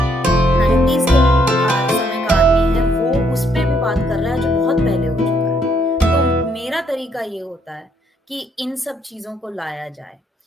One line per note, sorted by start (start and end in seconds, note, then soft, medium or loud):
0.00 0.25 C3 medium
0.00 0.23 B3 medium
0.00 0.51 F4 medium
0.00 0.52 A4 soft
0.00 0.23 D5 medium
0.24 0.85 F1 loud
0.24 1.07 F3 medium
0.24 1.04 A3 medium
0.24 1.04 C5 loud
0.69 1.34 C4 medium
0.69 1.34 F4 soft
0.69 1.34 A4 soft
1.07 1.38 C2 medium
1.07 1.90 C3 medium
1.07 1.47 F3 medium
1.07 1.46 B4 medium
1.47 1.68 F3 medium
1.47 1.90 F4 soft
1.47 1.68 A4 medium
1.47 1.91 A4 soft
1.47 1.91 C5 medium
1.68 1.88 G3 medium
1.68 1.89 B4 medium
1.88 2.28 A3 medium
1.88 2.24 F4 medium
1.88 2.25 A4 soft
1.88 2.28 C5 medium
1.93 2.25 C5 medium
2.29 2.89 E1 loud
2.29 3.12 E3 medium
2.29 5.55 B3 medium
2.29 5.55 E5 medium
2.75 3.40 E4 medium
2.75 3.40 G4 soft
2.75 3.40 B4 medium
3.13 3.71 B1 medium
3.13 3.94 B2 medium
3.55 4.21 E4 medium
3.55 4.21 G4 soft
3.55 4.21 B4 medium
3.96 4.53 E1 medium
3.96 4.76 E3 medium
4.37 5.03 E4 soft
4.37 5.03 G4 soft
4.37 5.03 B4 medium
4.78 5.07 B1 medium
4.78 5.58 B2 medium
5.18 5.60 E4 medium
5.18 5.61 G4 soft
5.18 5.61 B4 medium
5.62 5.94 E4 medium
5.62 5.94 G4 soft
5.62 5.94 B4 medium
6.00 6.39 E2 medium
6.00 6.40 E2 medium
6.00 6.40 B2 soft
6.00 6.40 G3 medium
6.00 6.39 B3 medium
6.00 6.41 B3 soft
6.00 6.41 E4 soft
6.00 6.41 B4 medium
6.00 6.40 E5 medium